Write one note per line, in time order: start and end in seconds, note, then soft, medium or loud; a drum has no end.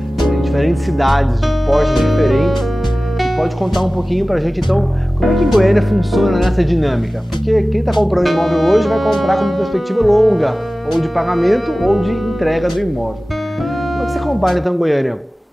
0.00 0.16 D2 medium
0.00 0.19 F3 medium
0.00 0.20 B3 medium
0.00 0.20 C#4 medium
0.00 0.20 D4 medium
0.00 0.20 G#4 medium
0.18 1.05 C#2 medium
0.18 1.08 F3 medium
0.18 1.08 B3 medium
0.18 1.08 C#4 medium
0.18 1.08 D4 medium
0.18 1.08 G#4 medium
0.18 snare medium
0.18 hi-hat pedal medium
1.07 1.94 F#1 medium
1.07 brush sweep soft
1.07 snare soft
1.43 1.67 D#4 medium
1.72 2.32 D#4 medium
1.95 2.82 G#1 medium
1.95 2.49 F#3 medium
1.95 2.49 A#3 medium
1.95 2.49 C#4 medium
1.95 2.49 D#4 medium
1.95 2.49 A#4 medium
1.95 snare medium
1.95 hi-hat pedal medium
2.31 2.63 C#4 medium
2.55 snare soft
2.61 3.17 A#3 medium
2.83 3.70 A#1 medium
2.83 brush sweep soft
2.83 snare soft
3.19 3.47 F#4 medium
3.72 4.59 F#1 medium
3.72 snare medium
3.72 hi-hat pedal medium
4.62 5.48 F1 medium
4.62 brush sweep soft
4.62 snare soft
5.22 5.49 G#3 medium
5.22 5.49 B3 medium
5.22 5.49 D#4 medium
5.22 5.49 F4 medium
5.22 5.49 B4 loud
5.51 6.38 G#1 medium
5.51 snare medium
5.51 hi-hat pedal medium
6.12 6.39 G#3 medium
6.12 6.39 B3 medium
6.12 6.39 D4 medium
6.12 6.39 F4 medium
6.12 6.39 A#4 medium
6.41 7.29 A#1 medium
6.41 brush sweep soft
6.41 snare soft
7.32 8.19 D2 medium
7.32 snare medium
7.32 hi-hat pedal medium
7.92 snare soft
8.20 9.67 D#2 medium
8.20 11.74 F#3 soft
8.20 11.80 C#4 soft
8.20 11.81 F4 soft
8.20 brush sweep soft
8.25 8.87 D#4 medium
8.25 11.81 G#4 soft
8.85 9.76 C#4 medium
9.12 snare soft
9.12 hi-hat pedal soft
9.71 10.07 B3 medium
9.71 muted upright bass stroke soft
10.00 11.75 A#1 medium
10.00 brush sweep soft
10.05 10.92 A#3 medium
10.91 snare soft
10.91 hi-hat pedal soft
10.95 11.88 A#3 medium
11.75 13.55 F#3 soft
11.75 13.56 B3 soft
11.80 13.24 G#1 medium
11.80 13.59 D#4 soft
11.80 brush sweep soft
11.86 12.72 B3 medium
11.86 13.61 G#4 soft
12.69 snare soft
12.69 hi-hat pedal soft
13.29 13.56 G#2 medium
13.29 13.57 D#4 medium
13.57 14.66 C#2 medium
13.57 14.66 D3 soft
13.57 14.66 B3 soft
13.57 14.66 C#4 soft
13.57 14.66 F4 soft
13.57 14.44 F4 medium
13.57 brush sweep soft
14.47 snare soft
14.47 hi-hat pedal medium